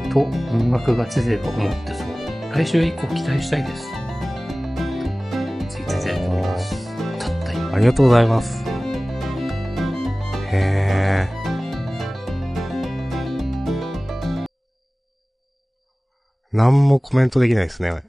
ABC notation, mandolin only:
X:1
M:4/4
L:1/8
Q:"Swing" 1/4=216
K:C
V:1 name="Mandolin"
z8 | z8 | z8 | z8 |
z2 [CEcg] z3 [CEcg] z | z2 [B,Gdg] z3 [B,Gdg] z | z2 [A,Ecg] z3 [A,Ecg] z | z2 [A,Fcg] z3 [A,Fcg] z |
z2 [CEcg] z3 [CEcg] z | z2 [B,Gdg] z3 [B,Gdg] z | z2 [A,Ecg] z3 [A,Ecg] z | z2 [A,Fcg] z3 [CEcg] z |
z G A B c d e f |]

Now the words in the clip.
と音楽ガチ勢は思ってそう。来週以降期待したいです。と、ツイートいただいております。たった今。ありがとうございます。へえ。なんもコメントできないですね。